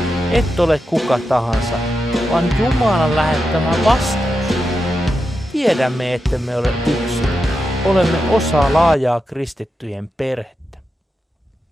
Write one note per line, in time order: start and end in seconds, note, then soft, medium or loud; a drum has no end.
0.00 0.32 F1 medium
0.00 0.35 F2 loud
0.35 0.72 C1 medium
0.35 0.67 C2 medium
0.35 kick medium
0.35 open hi-hat medium
0.95 snare loud
0.95 open hi-hat medium
1.53 2.48 A#1 medium
1.53 2.50 A#2 medium
1.53 kick medium
1.53 open hi-hat soft
2.12 snare loud
2.12 open hi-hat medium
2.51 2.70 C2 medium
2.51 2.71 C3 loud
2.51 kick medium
2.71 3.08 A#1 medium
2.71 3.10 A#2 loud
2.71 kick loud
2.71 open hi-hat medium
3.11 3.30 C1 medium
3.11 3.31 C2 medium
3.31 3.67 D#1 medium
3.31 3.69 D#2 loud
3.31 snare medium
3.70 3.89 F1 medium
3.70 3.89 F2 medium
3.70 snare medium
3.81 snare medium
3.90 4.45 C1 medium
3.90 4.48 C2 medium
3.90 kick loud
3.90 open hi-hat soft
3.90 splash medium
4.48 5.05 F1 medium
4.48 5.08 F2 loud
4.48 snare loud
4.48 open hi-hat medium
5.07 5.44 C1 medium
5.07 5.39 C2 medium
5.07 kick medium
5.07 open hi-hat medium
5.66 snare loud
5.66 open hi-hat medium
6.25 kick medium
6.25 open hi-hat soft
6.65 7.20 A#1 medium
6.65 7.24 A#2 medium
6.65 kick medium
6.85 snare loud
6.85 open hi-hat medium
7.24 7.43 F1 medium
7.24 7.44 F2 loud
7.24 kick loud
7.43 8.00 C1 loud
7.43 8.03 C2 loud
7.43 kick loud
7.43 open hi-hat medium
8.02 8.59 D#1 medium
8.02 8.62 D#2 loud
8.02 snare loud
8.02 open hi-hat medium
8.62 8.94 C1 medium
8.62 8.94 C2 loud
8.62 kick medium
8.62 open hi-hat medium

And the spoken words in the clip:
Et ole kuka tahansa, vaan Jumalan lähettämä vastaus. Tiedämme, että me ole yksin– olemme osa laajaa kristittyjen perhettä.